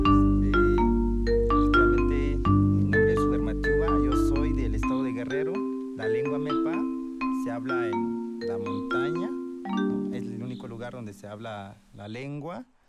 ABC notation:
X:1
M:5/4
L:1/8
Q:1/4=125
K:Gdor
V:1 name="Marimba"
D2 F B,2 B D F C2 | D2 A D2 A D E C2 | C2 G C2 A C E C2 | C2 F B,2 B C F C2 |
[G,B,DG]8- [G,B,DG]2 |]
V:2 name="Upright bass" clef=bass
G,,,8- G,,,2 | G,,,8- G,,,2 | z8 z2 | z8 z2 |
z8 z2 |]